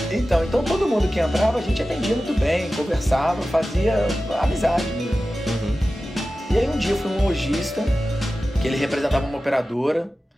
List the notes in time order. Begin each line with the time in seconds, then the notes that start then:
Already playing: A1 E3 A3 C#5
0.00 C#4 E4
0.18 A3 C#4 E4, kick, ride
0.31 E1 A2 E3 A3 C#4 E4, kick, ride
0.52 A3 C#4 E4, ride
0.65 E3 A3 C#4 E4 A5, snare, ride
0.87 A3 C#4 E4, ride
1.00 D2 D3 A3 D4 F#4 F#5, kick, ride
1.21 A3 D4 F#4, ride
1.33 D3 A3 D4 F#5, snare, ride
1.38 F#4
1.55 A3 D4 F#4, ride
1.68 A1 D3 A3 D4 F#4 E5, kick, ride
1.89 A3 D4 F#4 F#5, ride
2.02 D3 A3 D4 F#4 D5, snare, ride
2.23 A3 D4 F#4 E5, ride
2.36 E2 B2 E3 G#3 D4 E4, kick, ride
2.58 E3 G#3 D4 E4, ride
2.70 E3 G#3 D4 E4, snare, ride
2.92 E3 G#3 D4 E4, kick, ride
3.05 B1 E2 B2 E3 G#3 D4 E4, kick, ride
3.27 E3 G#3 D4 E4, ride
3.40 E3 G#3 D4 E4, snare
3.60 E3 G#3 D4 E4, snare
3.74 A1 A2 E3 A3 C#4 E4 C#5, kick, ride
3.94 A3 C#4 E4, ride
3.98 C#5
4.07 E3 A3 C#4 E4 E5, snare, ride
4.29 A3 C#4 E4 F#5, ride
4.42 E1 A2 E3 A3 C#4 E4 E5, kick, ride
4.64 A3 C#4 E4, ride
4.77 E3 A3 C#4 E4 C#5, snare, ride
4.99 A3 C#4 E4 B4, ride
5.12 A1 A2 E3 A3 C#4 E4, kick, ride
5.33 A3 C#4 E4 C#5, ride
5.46 E3 A3 C#4 E4, snare, ride
5.68 A3 C#4 E4, kick, ride
5.81 E1 A2 E3 A3 C#4 E4, kick, ride
6.03 A3 C#4 E4, ride
6.15 E3 A3 C#4 E4 A5, snare, ride
6.36 A3 C#4 E4, ride
6.49 E1 E2 B2 E3 G#3 D4 E4 F#5, kick, ride
6.70 E3 G#3 D4 E4, ride
6.83 E3 G#3 D4 E4 F#5, snare, ride
7.05 E3 G#3 D4 E4, ride
7.18 B1 E2 B2 E3 G#3 D4 E4 E5, kick, ride
7.40 E3 G#3 D4 E4 D5, ride
7.52 E3 G#3 D4 E4 D5, snare, ride
7.73 E3 G#3 D4 E4, ride
7.86 A1 A2 E3 A3 C#4 E4 C#5, kick, ride
8.08 A3 C#4 E4, ride
8.20 E3 A3 C#4 E4, snare, ride
8.41 A3 C#4 E4, kick, ride
8.55 E2 A2 E3 A3 C#4 E4, kick, ride
8.75 A3 C#4 E4, ride
8.88 E3 A3 C#4 E4, snare
9.11 A1 A2 E3 A3 C#4 E4 E5, kick, crash